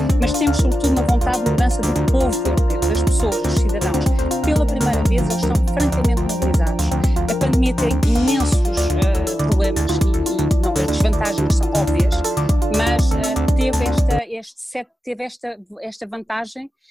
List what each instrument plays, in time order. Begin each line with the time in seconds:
Already playing: soft synth lead C4, analog synth pad D4 D5
0.09 synth pluck C4 C5, soft synth lead D4, analog synth pad C5 A#5, kick, closed hi-hat
0.22 analog synth bass D2, synth pluck C5 C6, closed hi-hat
0.34 synth pluck F4 F5, open hi-hat
0.47 analog synth bass D2, synth pluck F5 F6, closed hi-hat
0.59 soft synth lead F4, synth pluck A#4 A#5, kick, closed hi-hat
0.72 synth pluck D4 D5, closed hi-hat
0.84 analog synth bass D2, synth pluck A#4 A#5, open hi-hat
0.96 analog synth bass D2, synth pluck D4 D5, closed hi-hat
1.09 soft synth lead F4, synth pluck A#4 A#5, kick, closed hi-hat
1.21 analog synth bass D2, synth pluck F4 F5, closed hi-hat
1.34 synth pluck F4 F5, open hi-hat
1.46 analog synth bass D2, synth pluck A#4 A#5, closed hi-hat
1.58 synth pluck C4 C5, kick, closed hi-hat
1.71 synth pluck F4 F5, closed hi-hat
1.83 analog synth bass D2, synth pluck D5 D6, open hi-hat
1.96 analog synth bass D2, synth pluck D4 D5, closed hi-hat
2.08 synth pluck A#4 A#5, kick, closed hi-hat
2.20 analog synth bass D2, synth pluck F4 F5, closed hi-hat
2.33 synth pluck D4 D5, open hi-hat
2.45 analog synth bass D2, synth pluck C4 C5, closed hi-hat
2.57 synth pluck A#4 A#5, kick, closed hi-hat
2.70 synth pluck D4 D5, closed hi-hat
2.82 analog synth bass D2, synth pluck F4 F5, open hi-hat
2.95 analog synth bass D2, synth pluck C4 C5, closed hi-hat
3.07 synth pluck C4 C5, kick, closed hi-hat
3.20 analog synth bass D2, synth pluck F4 F5, closed hi-hat
3.32 synth pluck A#4 A#5, open hi-hat
3.44 analog synth bass D2, synth pluck C4 C5, closed hi-hat
3.57 synth pluck A#4 A#5, kick, closed hi-hat
3.69 synth pluck D4 D5, closed hi-hat
3.81 analog synth bass D2, synth pluck C5 C6, open hi-hat
3.94 analog synth bass D2, synth pluck C4 C5, closed hi-hat
4.06 synth pluck C4 C5, soft synth lead C4, analog synth pad G5, kick, closed hi-hat
4.19 analog synth bass D2, synth pluck C5 C6, closed hi-hat
4.31 synth pluck F4 F5, open hi-hat
4.43 analog synth bass D2, synth pluck F5 F6, closed hi-hat
4.56 soft synth lead A3, synth pluck A#4 A#5, kick, closed hi-hat
4.68 synth pluck D4 D5, closed hi-hat
4.80 analog synth bass D2, synth pluck A#4 A#5, open hi-hat
4.93 analog synth bass D2, synth pluck D4 D5, closed hi-hat
5.05 soft synth lead F3, synth pluck A#4 A#5, kick, closed hi-hat
5.18 analog synth bass D2, synth pluck F4 F5, closed hi-hat
5.30 synth pluck F4 F5, open hi-hat
5.43 analog synth bass D2, synth pluck A#4 A#5, closed hi-hat
5.55 synth pluck C4 C5, kick, closed hi-hat
5.67 synth pluck F4 F5, closed hi-hat
5.80 analog synth bass D2, synth pluck D5 D6, open hi-hat
5.92 analog synth bass D2, synth pluck D4 D5, closed hi-hat
6.04 synth pluck A#4 A#5, kick, closed hi-hat
6.17 analog synth bass D2, synth pluck F4 F5, closed hi-hat
6.29 synth pluck D4 D5, open hi-hat
6.42 analog synth bass D2, synth pluck C4 C5, closed hi-hat
6.54 synth pluck A#4 A#5, kick, closed hi-hat
6.67 synth pluck D4 D5, closed hi-hat
6.79 analog synth bass D2, synth pluck F4 F5, open hi-hat
6.91 analog synth bass D2, synth pluck C4 C5, closed hi-hat
7.04 synth pluck C4 C5, kick, closed hi-hat
7.16 analog synth bass D2, synth pluck F4 F5, closed hi-hat
7.29 synth pluck A#4 A#5, open hi-hat
7.41 analog synth bass D2, synth pluck C4 C5, closed hi-hat
7.53 synth pluck A#4 A#5, kick, closed hi-hat
7.66 synth pluck D4 D5, closed hi-hat
7.78 analog synth bass D2, synth pluck C5 C6, open hi-hat
7.91 analog synth bass D2, synth pluck C4 C5, closed hi-hat
8.03 soft synth lead D4, analog synth pad D4 A4 D5 A5, synth pluck D4 D5, kick, closed hi-hat, crash
8.15 analog synth bass D2, synth pluck F5 F6, closed hi-hat
8.28 synth pluck A4 A5, open hi-hat
8.40 analog synth bass D2, synth pluck D6, closed hi-hat
8.52 soft synth lead F4, synth pluck D5 D6, kick, closed hi-hat
8.65 synth pluck F4 F5, closed hi-hat
8.77 analog synth bass D2, synth pluck D5 D6, open hi-hat
8.90 analog synth bass D2, synth pluck F4 F5, closed hi-hat
9.02 soft synth lead E4, synth pluck D5 D6, kick, closed hi-hat
9.15 analog synth bass D2, synth pluck A4 A5, closed hi-hat
9.27 synth pluck A4 A5, open hi-hat
9.39 analog synth bass D2, synth pluck D5 D6, closed hi-hat
9.52 synth pluck D4 D5, kick, closed hi-hat
9.64 synth pluck A4 A5, closed hi-hat
9.76 analog synth bass D2, synth pluck A5 A6, open hi-hat
9.89 analog synth bass D2, synth pluck F4 F5, closed hi-hat
10.01 synth pluck D5 D6, kick, closed hi-hat
10.14 analog synth bass D2, synth pluck A4 A5, closed hi-hat
10.26 synth pluck F4 F5, open hi-hat
10.39 analog synth bass D2, synth pluck D4 D5, closed hi-hat
10.51 synth pluck D5 D6, kick, closed hi-hat
10.63 synth pluck F4 F5, closed hi-hat
10.76 analog synth bass D2, synth pluck A4 A5, open hi-hat
10.88 analog synth bass D2, synth pluck D4 D5, closed hi-hat
11.00 synth pluck D4 D5, kick, closed hi-hat
11.13 analog synth bass D2, synth pluck D5 D6, closed hi-hat
11.25 synth pluck D5 D6, open hi-hat
11.38 analog synth bass D2, synth pluck D4 D5, closed hi-hat
11.50 synth pluck D5 D6, kick, closed hi-hat
11.63 synth pluck F4 F5, closed hi-hat
11.75 analog synth bass D2, synth pluck F5 F6, open hi-hat
11.87 analog synth bass D2, synth pluck D4 D5, closed hi-hat
12.00 synth pluck D4 D5, soft synth lead F4, kick, closed hi-hat
12.12 analog synth bass D2, synth pluck F5 F6, closed hi-hat
12.24 synth pluck A4 A5, open hi-hat
12.37 analog synth bass D2, synth pluck D6, closed hi-hat
12.49 soft synth lead D4, synth pluck D5 D6, kick, closed hi-hat
12.62 synth pluck F4 F5, closed hi-hat
12.74 analog synth bass D2, synth pluck D5 D6, open hi-hat
12.86 analog synth bass D2, synth pluck F4 F5, closed hi-hat
12.99 soft synth lead C4, synth pluck D5 D6, kick, closed hi-hat
13.11 analog synth bass D2, synth pluck A4 A5, closed hi-hat
13.23 synth pluck A4 A5, open hi-hat
13.36 analog synth bass D2, synth pluck D5 D6, closed hi-hat
13.48 synth pluck D4 D5, kick, closed hi-hat
13.61 synth pluck A4 A5, closed hi-hat
13.73 analog synth bass D2, synth pluck A5 A6, open hi-hat
13.86 analog synth bass D2, synth pluck F4 F5, closed hi-hat
13.98 synth pluck D5 D6, kick, closed hi-hat
14.11 analog synth bass D2, synth pluck A4 A5, closed hi-hat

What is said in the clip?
mas temos sobretudo uma vontade de mudança do povo europeu, das pessoas, dos cidadãos. Pela primeira vez eles estão francamente mobilizados. A pandemia tem imensos uh, problemas e, e não, as desvantagens são óbvias, mas uh, teve, esta, este set, teve esta, esta vantagem